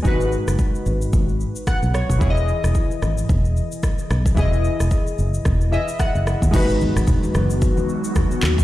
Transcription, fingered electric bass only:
X:1
M:4/4
L:1/16
Q:"Swing 16ths" 1/4=111
K:G#m
V:1 name="Fingered electric bass" clef=bass
G,,,3 F,,, z2 G,,,2 G,,,3 z2 B,,,2 B,,, | E,,,3 E,,, z2 G,,,2 E,,,3 z3 B,,,2 | E,,,3 E,,, z2 F,,,2 E,,,3 z2 F,,,2 D,, | G,,,3 G,,, z2 F,,,3 z4 z D,,2 |]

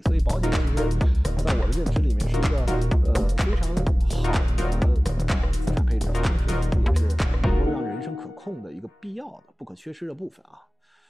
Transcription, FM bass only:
X:1
M:4/4
L:1/16
Q:"Swing 16ths" 1/4=126
K:Ebm
V:1 name="FM bass" clef=bass
E,,,2 z6 D,,2 z2 E,,,3 z | z8 D,,2 F,,,2 E,,,3 z | E,,,2 z6 D,,2 z2 E,,,3 z | z8 z E,,3 z2 E,,,2 |
z16 |]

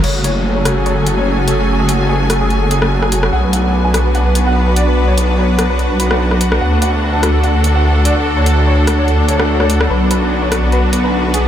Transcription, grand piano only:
X:1
M:4/4
L:1/16
Q:"Swing 16ths" 1/4=146
K:F#m
V:1 name="Grand piano"
c F c F F c F F c F F c F F A F | F G F F G F F G F F G F F G F F | f B f B B g B B f B B f B B d B | B c B B c B B B B B B B B B B B |
f A f A A a A A f A A f A A d A | A c A A c A A c A A c A A c A A | B B, B B, B, c B, B, B B, B, B B, B, G z |]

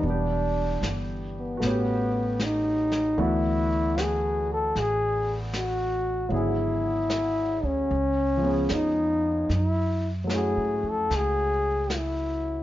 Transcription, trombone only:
X:1
M:4/4
L:1/8
Q:"Swing" 1/4=76
K:F#dor
V:1 name="Trombone"
=D2 z B,3 ^D2 | E2 G A G z F2 | E3 C3 D2 | E z G A G2 E2 |]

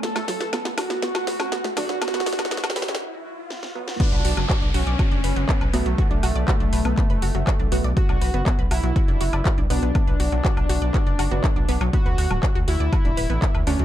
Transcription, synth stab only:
X:1
M:4/4
L:1/16
Q:1/4=121
K:Bm
V:1 name="Synth stab" clef=bass
z12 z2 [D,A,D] z | z12 z2 [B,,F,B,]2- | [B,,F,B,]2 z12 [B,,F,B,] z | z12 z2 [B,,F,B,]2- |
[B,,F,B,]12- [B,,F,B,]2 [B,,F,B,] z | z8 z3 [B,,F,B,] z4 | z12 z2 [D,A,D] z |]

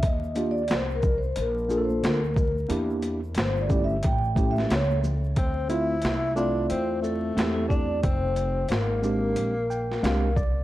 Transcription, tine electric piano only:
X:1
M:4/4
L:1/8
Q:"Swing 16ths" 1/4=90
K:Dm
V:1 name="Tine electric piano"
z [B,DFG] z3 [B,DF^GA] z2 | [B,DEG] z2 [A,^CEG] z [A,CEG] z2 | z [A,CEF] z [A,CEF]3 [A,CEG]2 | z3 [_A,CDG] z g [A,CDGf] d |]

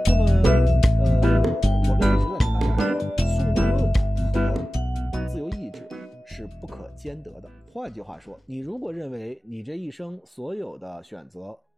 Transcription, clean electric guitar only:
X:1
M:4/4
L:1/8
Q:"Swing 16ths" 1/4=77
K:Em
V:1 name="Clean electric guitar"
z [G,B,E] z [G,B,E] z [G,B,D] z [G,B,D] | z [G,B,E] z [G,B,E] z [F,B,^D] z [F,B,D] | z [G,B,E] z [G,B,E] z [G,B,D] z [G,B,D] |]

